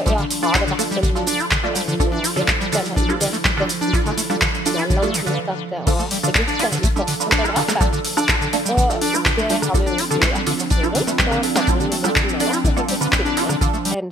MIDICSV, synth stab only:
0, 0, Header, 1, 2, 480
1, 0, Start_track
1, 0, Tempo, 483871
1, 62, Time_signature, 4, 2, 24, 8
1, 13832, End_track
2, 0, Start_track
2, 0, Title_t, "Synth stab"
2, 0, Program_c, 0, 62
2, 62, Note_on_c, 0, 62, 89
2, 62, Note_on_c, 0, 65, 82
2, 62, Note_on_c, 0, 69, 99
2, 251, Note_off_c, 0, 62, 0
2, 251, Note_off_c, 0, 65, 0
2, 251, Note_off_c, 0, 69, 0
2, 424, Note_on_c, 0, 62, 93
2, 424, Note_on_c, 0, 65, 87
2, 424, Note_on_c, 0, 69, 107
2, 611, Note_off_c, 0, 62, 0
2, 611, Note_off_c, 0, 65, 0
2, 611, Note_off_c, 0, 69, 0
2, 782, Note_on_c, 0, 62, 81
2, 782, Note_on_c, 0, 65, 77
2, 782, Note_on_c, 0, 69, 92
2, 901, Note_off_c, 0, 62, 0
2, 901, Note_off_c, 0, 65, 0
2, 901, Note_off_c, 0, 69, 0
2, 1143, Note_on_c, 0, 62, 82
2, 1143, Note_on_c, 0, 65, 75
2, 1143, Note_on_c, 0, 69, 92
2, 1331, Note_off_c, 0, 62, 0
2, 1331, Note_off_c, 0, 65, 0
2, 1331, Note_off_c, 0, 69, 0
2, 1623, Note_on_c, 0, 62, 99
2, 1623, Note_on_c, 0, 65, 89
2, 1623, Note_on_c, 0, 69, 108
2, 1740, Note_off_c, 0, 62, 0
2, 1740, Note_off_c, 0, 65, 0
2, 1740, Note_off_c, 0, 69, 0
2, 1982, Note_on_c, 0, 62, 90
2, 1982, Note_on_c, 0, 65, 82
2, 1982, Note_on_c, 0, 69, 98
2, 2171, Note_off_c, 0, 62, 0
2, 2171, Note_off_c, 0, 65, 0
2, 2171, Note_off_c, 0, 69, 0
2, 2343, Note_on_c, 0, 62, 97
2, 2343, Note_on_c, 0, 65, 87
2, 2343, Note_on_c, 0, 69, 107
2, 2531, Note_off_c, 0, 62, 0
2, 2531, Note_off_c, 0, 65, 0
2, 2531, Note_off_c, 0, 69, 0
2, 2702, Note_on_c, 0, 62, 84
2, 2703, Note_on_c, 0, 65, 78
2, 2703, Note_on_c, 0, 69, 94
2, 2821, Note_off_c, 0, 62, 0
2, 2821, Note_off_c, 0, 65, 0
2, 2821, Note_off_c, 0, 69, 0
2, 3062, Note_on_c, 0, 69, 88
2, 3063, Note_on_c, 0, 62, 82
2, 3063, Note_on_c, 0, 65, 76
2, 3251, Note_off_c, 0, 62, 0
2, 3251, Note_off_c, 0, 65, 0
2, 3251, Note_off_c, 0, 69, 0
2, 3543, Note_on_c, 0, 62, 95
2, 3543, Note_on_c, 0, 65, 88
2, 3543, Note_on_c, 0, 69, 105
2, 3660, Note_off_c, 0, 62, 0
2, 3660, Note_off_c, 0, 65, 0
2, 3660, Note_off_c, 0, 69, 0
2, 3902, Note_on_c, 0, 62, 92
2, 3902, Note_on_c, 0, 65, 82
2, 3902, Note_on_c, 0, 69, 99
2, 4091, Note_off_c, 0, 62, 0
2, 4091, Note_off_c, 0, 65, 0
2, 4091, Note_off_c, 0, 69, 0
2, 4263, Note_on_c, 0, 65, 88
2, 4263, Note_on_c, 0, 69, 109
2, 4264, Note_on_c, 0, 62, 96
2, 4451, Note_off_c, 0, 62, 0
2, 4451, Note_off_c, 0, 65, 0
2, 4451, Note_off_c, 0, 69, 0
2, 4622, Note_on_c, 0, 62, 85
2, 4622, Note_on_c, 0, 65, 76
2, 4622, Note_on_c, 0, 69, 92
2, 4741, Note_off_c, 0, 62, 0
2, 4741, Note_off_c, 0, 65, 0
2, 4741, Note_off_c, 0, 69, 0
2, 4984, Note_on_c, 0, 62, 83
2, 4984, Note_on_c, 0, 65, 74
2, 4984, Note_on_c, 0, 69, 91
2, 5171, Note_off_c, 0, 62, 0
2, 5171, Note_off_c, 0, 69, 0
2, 5172, Note_off_c, 0, 65, 0
2, 5223, Note_on_c, 0, 62, 78
2, 5223, Note_on_c, 0, 65, 69
2, 5223, Note_on_c, 0, 71, 85
2, 5342, Note_off_c, 0, 62, 0
2, 5342, Note_off_c, 0, 65, 0
2, 5342, Note_off_c, 0, 71, 0
2, 5822, Note_on_c, 0, 65, 83
2, 5822, Note_on_c, 0, 69, 102
2, 5823, Note_on_c, 0, 62, 90
2, 6011, Note_off_c, 0, 62, 0
2, 6011, Note_off_c, 0, 65, 0
2, 6011, Note_off_c, 0, 69, 0
2, 6183, Note_on_c, 0, 62, 98
2, 6183, Note_on_c, 0, 65, 88
2, 6183, Note_on_c, 0, 69, 107
2, 6371, Note_off_c, 0, 62, 0
2, 6371, Note_off_c, 0, 65, 0
2, 6371, Note_off_c, 0, 69, 0
2, 6542, Note_on_c, 0, 62, 86
2, 6542, Note_on_c, 0, 65, 80
2, 6542, Note_on_c, 0, 69, 94
2, 6661, Note_off_c, 0, 62, 0
2, 6661, Note_off_c, 0, 65, 0
2, 6661, Note_off_c, 0, 69, 0
2, 6903, Note_on_c, 0, 62, 84
2, 6903, Note_on_c, 0, 65, 75
2, 6903, Note_on_c, 0, 69, 91
2, 7091, Note_off_c, 0, 62, 0
2, 7091, Note_off_c, 0, 65, 0
2, 7091, Note_off_c, 0, 69, 0
2, 7143, Note_on_c, 0, 62, 78
2, 7143, Note_on_c, 0, 65, 71
2, 7143, Note_on_c, 0, 71, 85
2, 7473, Note_off_c, 0, 65, 0
2, 7473, Note_off_c, 0, 71, 0
2, 7474, Note_off_c, 0, 62, 0
2, 7502, Note_on_c, 0, 62, 81
2, 7502, Note_on_c, 0, 69, 88
2, 7503, Note_on_c, 0, 65, 71
2, 7691, Note_off_c, 0, 62, 0
2, 7691, Note_off_c, 0, 65, 0
2, 7691, Note_off_c, 0, 69, 0
2, 7743, Note_on_c, 0, 62, 93
2, 7743, Note_on_c, 0, 65, 84
2, 7743, Note_on_c, 0, 69, 104
2, 7931, Note_off_c, 0, 65, 0
2, 7932, Note_off_c, 0, 62, 0
2, 7932, Note_off_c, 0, 69, 0
2, 8104, Note_on_c, 0, 62, 99
2, 8104, Note_on_c, 0, 65, 89
2, 8104, Note_on_c, 0, 69, 108
2, 8292, Note_off_c, 0, 62, 0
2, 8292, Note_off_c, 0, 65, 0
2, 8292, Note_off_c, 0, 69, 0
2, 8464, Note_on_c, 0, 62, 84
2, 8464, Note_on_c, 0, 65, 78
2, 8464, Note_on_c, 0, 69, 96
2, 8582, Note_off_c, 0, 62, 0
2, 8582, Note_off_c, 0, 65, 0
2, 8582, Note_off_c, 0, 69, 0
2, 8826, Note_on_c, 0, 62, 85
2, 8826, Note_on_c, 0, 65, 78
2, 8826, Note_on_c, 0, 69, 95
2, 9012, Note_off_c, 0, 62, 0
2, 9012, Note_off_c, 0, 65, 0
2, 9012, Note_off_c, 0, 69, 0
2, 9065, Note_on_c, 0, 62, 79
2, 9065, Note_on_c, 0, 65, 71
2, 9065, Note_on_c, 0, 71, 87
2, 9394, Note_off_c, 0, 62, 0
2, 9394, Note_off_c, 0, 65, 0
2, 9394, Note_off_c, 0, 71, 0
2, 9424, Note_on_c, 0, 62, 80
2, 9424, Note_on_c, 0, 65, 74
2, 9424, Note_on_c, 0, 69, 87
2, 9612, Note_off_c, 0, 62, 0
2, 9612, Note_off_c, 0, 65, 0
2, 9612, Note_off_c, 0, 69, 0
2, 9664, Note_on_c, 0, 62, 91
2, 9664, Note_on_c, 0, 65, 84
2, 9664, Note_on_c, 0, 69, 100
2, 9852, Note_off_c, 0, 62, 0
2, 9852, Note_off_c, 0, 65, 0
2, 9852, Note_off_c, 0, 69, 0
2, 10025, Note_on_c, 0, 62, 99
2, 10025, Note_on_c, 0, 65, 87
2, 10025, Note_on_c, 0, 69, 106
2, 10212, Note_off_c, 0, 62, 0
2, 10212, Note_off_c, 0, 65, 0
2, 10212, Note_off_c, 0, 69, 0
2, 10384, Note_on_c, 0, 62, 85
2, 10384, Note_on_c, 0, 65, 78
2, 10384, Note_on_c, 0, 69, 95
2, 10502, Note_off_c, 0, 62, 0
2, 10502, Note_off_c, 0, 65, 0
2, 10502, Note_off_c, 0, 69, 0
2, 10745, Note_on_c, 0, 62, 85
2, 10745, Note_on_c, 0, 65, 76
2, 10745, Note_on_c, 0, 69, 92
2, 10932, Note_off_c, 0, 62, 0
2, 10932, Note_off_c, 0, 65, 0
2, 10932, Note_off_c, 0, 69, 0
2, 10985, Note_on_c, 0, 62, 77
2, 10985, Note_on_c, 0, 65, 73
2, 10985, Note_on_c, 0, 71, 86
2, 11314, Note_off_c, 0, 65, 0
2, 11314, Note_off_c, 0, 71, 0
2, 11315, Note_off_c, 0, 62, 0
2, 11343, Note_on_c, 0, 62, 79
2, 11343, Note_on_c, 0, 65, 73
2, 11343, Note_on_c, 0, 69, 90
2, 11532, Note_off_c, 0, 62, 0
2, 11532, Note_off_c, 0, 65, 0
2, 11532, Note_off_c, 0, 69, 0
2, 11583, Note_on_c, 0, 62, 92
2, 11583, Note_on_c, 0, 65, 83
2, 11583, Note_on_c, 0, 69, 99
2, 11771, Note_off_c, 0, 62, 0
2, 11771, Note_off_c, 0, 69, 0
2, 11772, Note_off_c, 0, 65, 0
2, 11944, Note_on_c, 0, 65, 90
2, 11945, Note_on_c, 0, 62, 98
2, 11945, Note_on_c, 0, 69, 109
2, 12132, Note_off_c, 0, 62, 0
2, 12132, Note_off_c, 0, 65, 0
2, 12132, Note_off_c, 0, 69, 0
2, 12302, Note_on_c, 0, 62, 87
2, 12302, Note_on_c, 0, 65, 77
2, 12302, Note_on_c, 0, 69, 94
2, 12421, Note_off_c, 0, 62, 0
2, 12421, Note_off_c, 0, 65, 0
2, 12421, Note_off_c, 0, 69, 0
2, 12663, Note_on_c, 0, 65, 78
2, 12664, Note_on_c, 0, 62, 82
2, 12664, Note_on_c, 0, 69, 91
2, 12851, Note_off_c, 0, 62, 0
2, 12851, Note_off_c, 0, 65, 0
2, 12851, Note_off_c, 0, 69, 0
2, 12904, Note_on_c, 0, 65, 70
2, 12904, Note_on_c, 0, 71, 86
2, 12905, Note_on_c, 0, 62, 78
2, 13234, Note_off_c, 0, 62, 0
2, 13234, Note_off_c, 0, 65, 0
2, 13234, Note_off_c, 0, 71, 0
2, 13263, Note_on_c, 0, 62, 80
2, 13263, Note_on_c, 0, 65, 75
2, 13263, Note_on_c, 0, 69, 86
2, 13451, Note_off_c, 0, 62, 0
2, 13451, Note_off_c, 0, 65, 0
2, 13451, Note_off_c, 0, 69, 0
2, 13502, Note_on_c, 0, 62, 91
2, 13502, Note_on_c, 0, 65, 83
2, 13502, Note_on_c, 0, 69, 103
2, 13691, Note_off_c, 0, 62, 0
2, 13691, Note_off_c, 0, 65, 0
2, 13691, Note_off_c, 0, 69, 0
2, 13832, End_track
0, 0, End_of_file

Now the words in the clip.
ja, har det vært en, en direkte eller indirekte kontakt mellom tiltalte og Birgitte i forkant av drapet. Og det har vi jo gjort mye etterforskning rundt, og påtalemyndigheten mener at vi kan ikke finne en